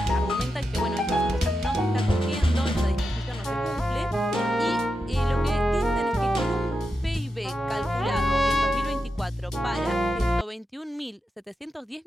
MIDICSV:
0, 0, Header, 1, 7, 480
1, 0, Start_track
1, 0, Tempo, 337268
1, 104, Time_signature, 3, 2, 24, 8
1, 14816, End_track
2, 0, Start_track
2, 0, Title_t, "Trumpet"
2, 0, Program_c, 0, 56
2, 4909, Note_on_c, 0, 61, 84
2, 5407, Note_on_c, 0, 65, 88
2, 5429, Note_off_c, 0, 61, 0
2, 5868, Note_off_c, 0, 65, 0
2, 5877, Note_on_c, 0, 68, 93
2, 6189, Note_on_c, 0, 70, 111
2, 6211, Note_off_c, 0, 68, 0
2, 7139, Note_off_c, 0, 70, 0
2, 7338, Note_on_c, 0, 61, 84
2, 7815, Note_on_c, 0, 68, 96
2, 7836, Note_off_c, 0, 61, 0
2, 8293, Note_on_c, 0, 70, 84
2, 8314, Note_off_c, 0, 68, 0
2, 8789, Note_on_c, 0, 67, 86
2, 8811, Note_off_c, 0, 70, 0
2, 9082, Note_on_c, 0, 65, 77
2, 9103, Note_off_c, 0, 67, 0
2, 9546, Note_off_c, 0, 65, 0
2, 10596, Note_on_c, 0, 60, 62
2, 10675, Note_on_c, 0, 61, 87
2, 10696, Note_off_c, 0, 60, 0
2, 11185, Note_on_c, 0, 65, 91
2, 11206, Note_off_c, 0, 61, 0
2, 11510, Note_on_c, 0, 73, 111
2, 11532, Note_off_c, 0, 65, 0
2, 12922, Note_off_c, 0, 73, 0
2, 13582, Note_on_c, 0, 61, 80
2, 13893, Note_on_c, 0, 63, 89
2, 13914, Note_off_c, 0, 61, 0
2, 14047, Note_on_c, 0, 65, 98
2, 14068, Note_off_c, 0, 63, 0
2, 14517, Note_off_c, 0, 65, 0
2, 14531, Note_on_c, 0, 65, 95
2, 14816, Note_off_c, 0, 65, 0
2, 14816, End_track
3, 0, Start_track
3, 0, Title_t, "Grand piano"
3, 0, Program_c, 1, 0
3, 107, Note_on_c, 1, 54, 63
3, 120, Note_on_c, 1, 59, 59
3, 123, Note_on_c, 1, 64, 56
3, 129, Note_on_c, 1, 68, 69
3, 141, Note_on_c, 1, 82, 100
3, 381, Note_off_c, 1, 54, 0
3, 387, Note_off_c, 1, 59, 0
3, 389, Note_off_c, 1, 64, 0
3, 392, Note_off_c, 1, 68, 0
3, 420, Note_off_c, 1, 82, 0
3, 424, Note_on_c, 1, 87, 105
3, 524, Note_off_c, 1, 87, 0
3, 1060, Note_on_c, 1, 54, 62
3, 1074, Note_on_c, 1, 59, 57
3, 1084, Note_on_c, 1, 64, 62
3, 1090, Note_on_c, 1, 68, 71
3, 1116, Note_on_c, 1, 82, 97
3, 1337, Note_off_c, 1, 54, 0
3, 1344, Note_off_c, 1, 59, 0
3, 1349, Note_off_c, 1, 64, 0
3, 1351, Note_off_c, 1, 68, 0
3, 1387, Note_off_c, 1, 82, 0
3, 1403, Note_on_c, 1, 79, 90
3, 1544, Note_on_c, 1, 54, 78
3, 1546, Note_on_c, 1, 59, 62
3, 1554, Note_off_c, 1, 79, 0
3, 1559, Note_on_c, 1, 64, 68
3, 1564, Note_on_c, 1, 68, 75
3, 1594, Note_on_c, 1, 80, 125
3, 1818, Note_off_c, 1, 54, 0
3, 1819, Note_off_c, 1, 59, 0
3, 1826, Note_off_c, 1, 64, 0
3, 1828, Note_off_c, 1, 68, 0
3, 1866, Note_off_c, 1, 80, 0
3, 1889, Note_on_c, 1, 71, 72
3, 2036, Note_off_c, 1, 71, 0
3, 2075, Note_on_c, 1, 75, 97
3, 2344, Note_on_c, 1, 80, 107
3, 2346, Note_off_c, 1, 75, 0
3, 2490, Note_on_c, 1, 52, 72
3, 2500, Note_on_c, 1, 58, 62
3, 2504, Note_off_c, 1, 80, 0
3, 2514, Note_on_c, 1, 63, 66
3, 2514, Note_on_c, 1, 66, 71
3, 2542, Note_on_c, 1, 78, 83
3, 2771, Note_off_c, 1, 52, 0
3, 2776, Note_off_c, 1, 58, 0
3, 2783, Note_off_c, 1, 63, 0
3, 2783, Note_off_c, 1, 66, 0
3, 2956, Note_on_c, 1, 55, 70
3, 2968, Note_off_c, 1, 78, 0
3, 2974, Note_on_c, 1, 60, 65
3, 2978, Note_on_c, 1, 65, 63
3, 2985, Note_on_c, 1, 69, 74
3, 3243, Note_off_c, 1, 55, 0
3, 3252, Note_off_c, 1, 60, 0
3, 3255, Note_off_c, 1, 65, 0
3, 3258, Note_off_c, 1, 69, 0
3, 3923, Note_on_c, 1, 55, 66
3, 3927, Note_on_c, 1, 60, 62
3, 3932, Note_on_c, 1, 65, 66
3, 3944, Note_on_c, 1, 72, 71
3, 4207, Note_off_c, 1, 55, 0
3, 4209, Note_off_c, 1, 60, 0
3, 4212, Note_off_c, 1, 65, 0
3, 4217, Note_off_c, 1, 72, 0
3, 6145, Note_on_c, 1, 56, 70
3, 6153, Note_on_c, 1, 61, 61
3, 6161, Note_on_c, 1, 67, 64
3, 6171, Note_on_c, 1, 72, 75
3, 6606, Note_off_c, 1, 56, 0
3, 6610, Note_off_c, 1, 61, 0
3, 6614, Note_off_c, 1, 67, 0
3, 6619, Note_off_c, 1, 72, 0
3, 6632, Note_on_c, 1, 53, 69
3, 6637, Note_on_c, 1, 58, 62
3, 6653, Note_on_c, 1, 63, 57
3, 6656, Note_on_c, 1, 65, 69
3, 7259, Note_off_c, 1, 53, 0
3, 7262, Note_off_c, 1, 58, 0
3, 7269, Note_off_c, 1, 63, 0
3, 7271, Note_off_c, 1, 65, 0
3, 7607, Note_on_c, 1, 53, 64
3, 7614, Note_on_c, 1, 58, 58
3, 7622, Note_on_c, 1, 63, 60
3, 7630, Note_on_c, 1, 68, 75
3, 7764, Note_off_c, 1, 53, 0
3, 7767, Note_off_c, 1, 58, 0
3, 7772, Note_off_c, 1, 63, 0
3, 7775, Note_off_c, 1, 68, 0
3, 8277, Note_on_c, 1, 53, 56
3, 8287, Note_on_c, 1, 58, 48
3, 8298, Note_on_c, 1, 63, 50
3, 8306, Note_on_c, 1, 68, 62
3, 8546, Note_off_c, 1, 53, 0
3, 8551, Note_off_c, 1, 58, 0
3, 8556, Note_off_c, 1, 63, 0
3, 8561, Note_off_c, 1, 68, 0
3, 9061, Note_on_c, 1, 53, 65
3, 9070, Note_on_c, 1, 58, 65
3, 9072, Note_on_c, 1, 63, 61
3, 9084, Note_on_c, 1, 68, 73
3, 9505, Note_off_c, 1, 53, 0
3, 9510, Note_off_c, 1, 58, 0
3, 9511, Note_off_c, 1, 63, 0
3, 9517, Note_off_c, 1, 68, 0
3, 9541, Note_on_c, 1, 53, 64
3, 9550, Note_on_c, 1, 58, 60
3, 9552, Note_on_c, 1, 63, 59
3, 9566, Note_on_c, 1, 68, 74
3, 9692, Note_off_c, 1, 53, 0
3, 9696, Note_off_c, 1, 58, 0
3, 9697, Note_off_c, 1, 63, 0
3, 9705, Note_off_c, 1, 68, 0
3, 11449, Note_on_c, 1, 56, 66
3, 11456, Note_on_c, 1, 61, 54
3, 11467, Note_on_c, 1, 67, 55
3, 11473, Note_on_c, 1, 73, 67
3, 12069, Note_off_c, 1, 56, 0
3, 12073, Note_off_c, 1, 61, 0
3, 12078, Note_off_c, 1, 67, 0
3, 12081, Note_off_c, 1, 73, 0
3, 12103, Note_on_c, 1, 51, 41
3, 12113, Note_on_c, 1, 56, 40
3, 12119, Note_on_c, 1, 61, 41
3, 12127, Note_on_c, 1, 67, 53
3, 12830, Note_off_c, 1, 51, 0
3, 12835, Note_off_c, 1, 56, 0
3, 12838, Note_off_c, 1, 61, 0
3, 12842, Note_off_c, 1, 67, 0
3, 13556, Note_on_c, 1, 58, 46
3, 13557, Note_on_c, 1, 53, 51
3, 13567, Note_on_c, 1, 63, 45
3, 13572, Note_on_c, 1, 68, 49
3, 14014, Note_off_c, 1, 53, 0
3, 14014, Note_off_c, 1, 58, 0
3, 14019, Note_off_c, 1, 63, 0
3, 14022, Note_off_c, 1, 68, 0
3, 14037, Note_on_c, 1, 55, 68
3, 14047, Note_on_c, 1, 60, 56
3, 14053, Note_on_c, 1, 65, 62
3, 14056, Note_on_c, 1, 70, 66
3, 14308, Note_off_c, 1, 55, 0
3, 14313, Note_off_c, 1, 60, 0
3, 14316, Note_off_c, 1, 65, 0
3, 14317, Note_off_c, 1, 70, 0
3, 14816, End_track
4, 0, Start_track
4, 0, Title_t, "Trombone"
4, 0, Program_c, 2, 57
4, 4897, Note_on_c, 2, 49, 68
4, 5394, Note_on_c, 2, 53, 72
4, 5415, Note_off_c, 2, 49, 0
4, 5834, Note_off_c, 2, 53, 0
4, 5843, Note_on_c, 2, 56, 86
4, 6167, Note_on_c, 2, 58, 78
4, 6188, Note_off_c, 2, 56, 0
4, 7128, Note_off_c, 2, 58, 0
4, 7302, Note_on_c, 2, 49, 76
4, 7794, Note_on_c, 2, 56, 75
4, 7815, Note_off_c, 2, 49, 0
4, 8263, Note_on_c, 2, 58, 74
4, 8285, Note_off_c, 2, 56, 0
4, 8756, Note_on_c, 2, 55, 73
4, 8777, Note_off_c, 2, 58, 0
4, 9081, Note_on_c, 2, 53, 64
4, 9102, Note_off_c, 2, 55, 0
4, 9546, Note_off_c, 2, 53, 0
4, 10586, Note_on_c, 2, 48, 43
4, 10685, Note_on_c, 2, 49, 66
4, 10706, Note_off_c, 2, 48, 0
4, 11158, Note_on_c, 2, 53, 69
4, 11180, Note_off_c, 2, 49, 0
4, 11498, Note_on_c, 2, 61, 79
4, 11520, Note_off_c, 2, 53, 0
4, 12916, Note_off_c, 2, 61, 0
4, 13561, Note_on_c, 2, 49, 75
4, 13881, Note_on_c, 2, 51, 78
4, 13903, Note_off_c, 2, 49, 0
4, 14026, Note_on_c, 2, 53, 86
4, 14047, Note_off_c, 2, 51, 0
4, 14485, Note_off_c, 2, 53, 0
4, 14494, Note_on_c, 2, 53, 80
4, 14816, Note_off_c, 2, 53, 0
4, 14816, End_track
5, 0, Start_track
5, 0, Title_t, "Upright bass"
5, 0, Program_c, 3, 32
5, 88, Note_on_c, 3, 37, 84
5, 380, Note_off_c, 3, 37, 0
5, 560, Note_on_c, 3, 35, 106
5, 1036, Note_off_c, 3, 35, 0
5, 1049, Note_on_c, 3, 39, 87
5, 1520, Note_off_c, 3, 39, 0
5, 1526, Note_on_c, 3, 37, 83
5, 1998, Note_off_c, 3, 37, 0
5, 2013, Note_on_c, 3, 40, 106
5, 2470, Note_off_c, 3, 40, 0
5, 2479, Note_on_c, 3, 44, 98
5, 2954, Note_off_c, 3, 44, 0
5, 2963, Note_on_c, 3, 41, 86
5, 3436, Note_off_c, 3, 41, 0
5, 3443, Note_on_c, 3, 39, 103
5, 3907, Note_off_c, 3, 39, 0
5, 3915, Note_on_c, 3, 37, 103
5, 4212, Note_off_c, 3, 37, 0
5, 4405, Note_on_c, 3, 34, 75
5, 5315, Note_off_c, 3, 34, 0
5, 5371, Note_on_c, 3, 32, 70
5, 5822, Note_off_c, 3, 32, 0
5, 5853, Note_on_c, 3, 34, 75
5, 7067, Note_off_c, 3, 34, 0
5, 7116, Note_on_c, 3, 32, 58
5, 7283, Note_off_c, 3, 32, 0
5, 7294, Note_on_c, 3, 29, 82
5, 8509, Note_off_c, 3, 29, 0
5, 8728, Note_on_c, 3, 34, 83
5, 9799, Note_off_c, 3, 34, 0
5, 9838, Note_on_c, 3, 36, 63
5, 9995, Note_off_c, 3, 36, 0
5, 10003, Note_on_c, 3, 32, 63
5, 10162, Note_off_c, 3, 32, 0
5, 10174, Note_on_c, 3, 34, 84
5, 11083, Note_off_c, 3, 34, 0
5, 11127, Note_on_c, 3, 33, 78
5, 11582, Note_off_c, 3, 33, 0
5, 11601, Note_on_c, 3, 29, 74
5, 12997, Note_off_c, 3, 29, 0
5, 13062, Note_on_c, 3, 34, 80
5, 14448, Note_off_c, 3, 34, 0
5, 14502, Note_on_c, 3, 34, 80
5, 14816, Note_off_c, 3, 34, 0
5, 14816, End_track
6, 0, Start_track
6, 0, Title_t, "Muted upright bass strokes"
6, 398, Note_on_c, 9, 29, 39
6, 540, Note_off_c, 9, 29, 0
6, 4233, Note_on_c, 9, 29, 42
6, 4376, Note_off_c, 9, 29, 0
6, 8550, Note_on_c, 9, 29, 37
6, 8692, Note_off_c, 9, 29, 0
6, 14816, End_track
7, 0, Start_track
7, 0, Title_t, "Drums"
7, 96, Note_on_c, 9, 51, 69
7, 239, Note_off_c, 9, 51, 0
7, 405, Note_on_c, 9, 38, 55
7, 547, Note_off_c, 9, 38, 0
7, 582, Note_on_c, 9, 44, 69
7, 582, Note_on_c, 9, 51, 81
7, 724, Note_off_c, 9, 44, 0
7, 724, Note_off_c, 9, 51, 0
7, 888, Note_on_c, 9, 36, 67
7, 888, Note_on_c, 9, 51, 53
7, 1030, Note_off_c, 9, 36, 0
7, 1030, Note_off_c, 9, 51, 0
7, 1060, Note_on_c, 9, 44, 63
7, 1060, Note_on_c, 9, 51, 69
7, 1203, Note_off_c, 9, 44, 0
7, 1203, Note_off_c, 9, 51, 0
7, 1374, Note_on_c, 9, 51, 54
7, 1516, Note_off_c, 9, 51, 0
7, 1543, Note_on_c, 9, 51, 72
7, 1685, Note_off_c, 9, 51, 0
7, 1842, Note_on_c, 9, 51, 53
7, 1843, Note_on_c, 9, 36, 74
7, 1985, Note_off_c, 9, 51, 0
7, 1986, Note_off_c, 9, 36, 0
7, 2007, Note_on_c, 9, 44, 74
7, 2007, Note_on_c, 9, 51, 84
7, 2150, Note_off_c, 9, 44, 0
7, 2150, Note_off_c, 9, 51, 0
7, 2312, Note_on_c, 9, 51, 54
7, 2320, Note_on_c, 9, 36, 58
7, 2454, Note_off_c, 9, 51, 0
7, 2462, Note_off_c, 9, 36, 0
7, 2485, Note_on_c, 9, 51, 61
7, 2627, Note_off_c, 9, 51, 0
7, 2799, Note_on_c, 9, 38, 68
7, 2941, Note_off_c, 9, 38, 0
7, 2971, Note_on_c, 9, 38, 54
7, 3113, Note_off_c, 9, 38, 0
7, 3134, Note_on_c, 9, 38, 54
7, 3277, Note_off_c, 9, 38, 0
7, 3293, Note_on_c, 9, 38, 83
7, 3436, Note_off_c, 9, 38, 0
7, 3453, Note_on_c, 9, 38, 77
7, 3596, Note_off_c, 9, 38, 0
7, 3617, Note_on_c, 9, 38, 78
7, 3760, Note_off_c, 9, 38, 0
7, 3775, Note_on_c, 9, 38, 101
7, 3917, Note_off_c, 9, 38, 0
7, 3939, Note_on_c, 9, 44, 57
7, 3941, Note_on_c, 9, 38, 59
7, 4082, Note_off_c, 9, 44, 0
7, 4083, Note_off_c, 9, 38, 0
7, 4243, Note_on_c, 9, 36, 82
7, 4245, Note_on_c, 9, 49, 84
7, 4385, Note_off_c, 9, 36, 0
7, 4387, Note_off_c, 9, 49, 0
7, 4725, Note_on_c, 9, 38, 36
7, 4867, Note_off_c, 9, 38, 0
7, 4897, Note_on_c, 9, 42, 52
7, 5040, Note_off_c, 9, 42, 0
7, 5207, Note_on_c, 9, 46, 38
7, 5350, Note_off_c, 9, 46, 0
7, 5375, Note_on_c, 9, 46, 39
7, 5517, Note_off_c, 9, 46, 0
7, 5858, Note_on_c, 9, 46, 45
7, 6000, Note_off_c, 9, 46, 0
7, 6157, Note_on_c, 9, 51, 65
7, 6159, Note_on_c, 9, 38, 77
7, 6300, Note_off_c, 9, 51, 0
7, 6301, Note_off_c, 9, 38, 0
7, 6814, Note_on_c, 9, 42, 45
7, 6956, Note_off_c, 9, 42, 0
7, 7299, Note_on_c, 9, 46, 46
7, 7441, Note_off_c, 9, 46, 0
7, 7775, Note_on_c, 9, 42, 54
7, 7917, Note_off_c, 9, 42, 0
7, 8260, Note_on_c, 9, 46, 38
7, 8402, Note_off_c, 9, 46, 0
7, 8739, Note_on_c, 9, 46, 43
7, 8881, Note_off_c, 9, 46, 0
7, 9036, Note_on_c, 9, 51, 62
7, 9038, Note_on_c, 9, 38, 80
7, 9179, Note_off_c, 9, 51, 0
7, 9180, Note_off_c, 9, 38, 0
7, 9683, Note_on_c, 9, 46, 39
7, 9826, Note_off_c, 9, 46, 0
7, 10164, Note_on_c, 9, 46, 43
7, 10306, Note_off_c, 9, 46, 0
7, 10651, Note_on_c, 9, 42, 53
7, 10794, Note_off_c, 9, 42, 0
7, 10957, Note_on_c, 9, 46, 39
7, 11100, Note_off_c, 9, 46, 0
7, 11141, Note_on_c, 9, 46, 42
7, 11284, Note_off_c, 9, 46, 0
7, 11614, Note_on_c, 9, 46, 44
7, 11757, Note_off_c, 9, 46, 0
7, 12100, Note_on_c, 9, 42, 55
7, 12243, Note_off_c, 9, 42, 0
7, 12412, Note_on_c, 9, 46, 38
7, 12554, Note_off_c, 9, 46, 0
7, 12584, Note_on_c, 9, 46, 45
7, 12726, Note_off_c, 9, 46, 0
7, 13071, Note_on_c, 9, 46, 43
7, 13214, Note_off_c, 9, 46, 0
7, 13543, Note_on_c, 9, 42, 57
7, 13685, Note_off_c, 9, 42, 0
7, 13851, Note_on_c, 9, 38, 43
7, 13994, Note_off_c, 9, 38, 0
7, 14020, Note_on_c, 9, 46, 42
7, 14162, Note_off_c, 9, 46, 0
7, 14512, Note_on_c, 9, 46, 47
7, 14654, Note_off_c, 9, 46, 0
7, 14816, End_track
0, 0, End_of_file